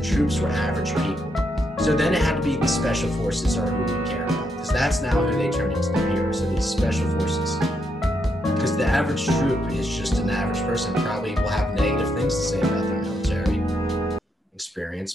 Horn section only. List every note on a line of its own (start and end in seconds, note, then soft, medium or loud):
0.13 1.35 D#3 medium
0.13 1.35 F#3 medium
0.13 1.35 B3 medium
0.13 1.35 F#4 medium
1.79 2.20 E3 medium
1.79 2.20 G#3 medium
1.79 2.20 D#4 medium
1.79 2.20 G#4 medium
2.63 3.03 E3 medium
2.63 3.03 G3 medium
2.63 3.03 C#4 medium
2.63 3.03 G4 medium
3.46 4.68 D#3 medium
3.46 4.68 F#3 medium
3.46 4.68 B3 medium
3.46 4.68 F#4 medium
5.12 5.53 G#3 medium
5.12 5.53 B3 medium
5.12 5.53 F4 medium
5.12 5.53 B4 medium
5.95 6.36 E3 medium
5.95 6.36 A3 medium
5.95 6.36 C4 medium
5.95 6.36 A4 medium
6.78 8.01 F#3 medium
6.78 8.01 A#3 medium
6.78 8.01 D#4 medium
6.78 8.01 A#4 medium
8.45 8.86 E3 medium
8.45 8.86 G#3 medium
8.45 8.86 D#4 medium
8.45 8.86 G#4 medium
9.29 9.70 G3 medium
9.29 9.70 A#3 medium
9.29 9.70 E4 medium
9.29 9.70 A#4 medium
10.13 11.35 D#3 medium
10.13 11.35 F#3 medium
10.13 11.35 B3 medium
10.13 11.35 F#4 medium
11.79 12.20 F3 medium
11.79 12.20 G#3 medium
11.79 12.20 C#4 medium
11.79 12.20 G#4 medium
12.62 13.03 E3 medium
12.62 13.03 A3 medium
12.62 13.03 C4 medium
12.62 13.03 A4 medium
13.46 14.19 D#3 medium
13.46 14.19 G#3 medium
13.46 14.19 B3 medium
13.46 14.19 G#4 medium